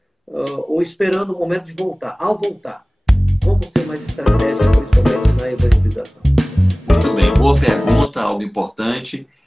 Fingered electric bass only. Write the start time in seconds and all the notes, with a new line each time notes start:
3.09 F#1
3.42 F#1
4.09 muted fingered electric bass stroke
4.27 A#1
4.61 F#1
4.93 F#1
5.07 muted fingered electric bass stroke
5.25 A1
5.59 F1
5.72 F#1
6.25 C#2
6.57 F#2
6.90 E2
7.22 muted fingered electric bass stroke
7.36 C#2
7.70 muted fingered electric bass stroke
7.90 A1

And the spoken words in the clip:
uh, ou esperando o momento de voltar. Ao voltar, como ser mais estratégico, principalmente na evangelização? Muito bem, boa pergunta, algo importante.